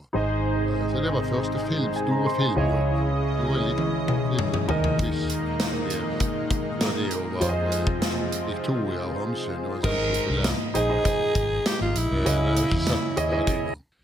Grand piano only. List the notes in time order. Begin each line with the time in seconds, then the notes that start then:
0.13 G#2 D#4 G#4 C5 D#5
1.96 G#5
2.11 A#5
2.26 C6
2.41 G#5
2.55 C#3 E4 G#4 C#5 D#5
4.68 D#3 D#4 G#4 A#4 D#5
7.40 F4 G#4 C5 C#5
7.49 D#5
9.83 G#2 D#4 G#4 C5 D#5
10.74 D#4 G#4 C5 D#5
10.89 D#4 G#4 C5 D#5
12.25 C#3 E4 G#4 C#5 D#5
13.16 E4 G#4 C#5 D#5
13.31 E4 G#4 C#5 D#5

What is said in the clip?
Og, og, så det var første film, store filmjobben. Jeg gjorde en liten filmjobb i tysk TV før det og var eh, Victoria av Hamsun. Det var en sånn populær utgave. Eh, jeg har ikke sett den ferdig engang.